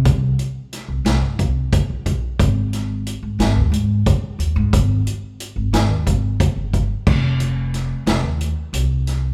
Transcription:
<<
  \new Staff \with { instrumentName = "Upright bass" } { \clef bass \time 7/8 \key aes \lydian \tempo 4 = 90 c,8 r8. c,16 c,16 g,16 c,8 r16 bes,,16 bes,,16 r16 | aes,,4~ aes,,16 aes,16 aes,,16 ees,16 aes,8 r8 ees,16 aes,16 | aes,,8 r8. aes,,16 aes,,16 ees,16 aes,,8 r16 g,,16 g,,16 r16 | f,,4. f,,16 ees,8 r16 c,4 | }
  \new DrumStaff \with { instrumentName = "Drums" } \drummode { \time 7/8 <hh bd>8 hh8 <hh sn>8 <hh sn>8 <hh bd>8 <hh bd>8 <hh bd>8 | <hh bd>8 <hh sn>8 hh8 <hh sn>8 hh8 <hh bd>8 hh8 | <hh bd>8 hh8 hh8 <hh sn>8 <hh bd>8 <hh bd>8 <hh bd>8 | <cymc bd>8 hh8 <hh sn>8 <hh sn>8 hh8 hh8 <hh sn>8 | }
>>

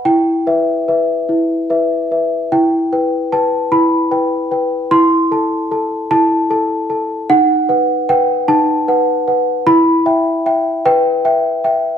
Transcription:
\new Staff \with { instrumentName = "Celesta" } { \time 6/8 \key e \minor \tempo 4. = 50 << { g''4. r4. | g''4 a''8 b''4. | c'''4. a''4. | fis''4 g''8 a''4. |
b''4. g''4. | } \\ { e'8 <b' e''>8 <b' e''>8 e'8 <b' e''>8 <b' e''>8 | e'8 <b' g''>8 <b' g''>8 e'8 <b' g''>8 <b' g''>8 | e'8 <a' a''>8 <a' a''>8 e'8 <a' a''>8 <a' a''>8 | dis'8 <b' fis''>8 <b' fis''>8 dis'8 <b' fis''>8 <b' fis''>8 |
e'8 <e'' g''>8 <e'' g''>8 b'8 <e'' g''>8 <e'' g''>8 | } >> }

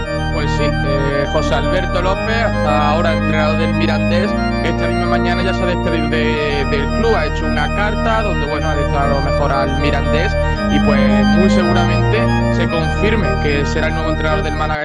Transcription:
<<
  \new Staff \with { instrumentName = "Pipe organ" } { \time 4/4 \key ees \major \tempo 4 = 114 d''16 g''16 d''16 bes'16 d''16 g''16 d''16 bes'16 d''16 g''16 d''16 bes'16 d''16 g''16 d''16 bes'16 | ees''16 aes''16 ees''16 c''16 ees''16 aes''16 ees''16 c''16 ees''16 aes''16 ees''16 c''16 ees''16 aes''16 ees''16 c''16 | d''16 f''16 d''16 bes'16 d''16 f''16 d''16 bes'16 d''16 f''16 d''16 bes'16 d''16 f''16 d''16 bes'16 | ees''16 g''16 ees''16 bes'16 ees''16 g''16 ees''16 bes'16 ees''16 g''16 ees''16 bes'16 ees''16 g''16 ees''16 bes'16 |
d''16 g''16 d''16 bes'16 d''16 g''16 d''16 bes'16 d''16 g''16 d''16 bes'16 d''16 g''16 d''16 bes'16 | ees''16 g''16 ees''16 c''16 ees''16 g''16 ees''16 c''16 ees''16 g''16 ees''16 bes'16 d''16 aes''16 d''16 bes'16 | ees''16 g''16 ees''16 bes'16 ees''16 g''16 ees''16 bes'16 ees''16 g''16 ees''16 bes'16 ees''16 g''16 ees''16 bes'16 | }
  \new Staff \with { instrumentName = "Pipe organ" } { \clef bass \time 4/4 \key ees \major << { ees,4 d'16 r8. ees,8 d'16 r16 d'16 r8. | aes,4 ees'16 r8. ees16 r8. ees'16 r8. | bes,4 bes16 r8. f16 r8. bes16 r8. | ees,4 bes16 r8. bes,16 r8. bes16 r8. |
ees,4 bes16 r8. ees,8 bes16 r16 bes16 r8. | aes,4 aes16 r8. bes,4 bes,4 | ees,8 ees'16 r16 g16 r16 ees'16 r16 bes,16 r16 ees'16 r16 g16 r16 ees'16 r16 | } \\ { ees,,2 ees,,2 | aes,,1 | bes,,1 | ees,,1 |
ees,,2 ees,,2 | aes,,2 bes,,4 bes,,4 | ees,,1 | } >> }
>>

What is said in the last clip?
Pues sí, eh, José Alberto López, hasta ahora entrenador del Mirandés, esta misma mañana ya se ha despedido de- del club, ha hecho una carta donde, bueno, ha deseado mejor al Mirandés y pues muy seguramente se confirme que será el nuevo entrenador del Málaga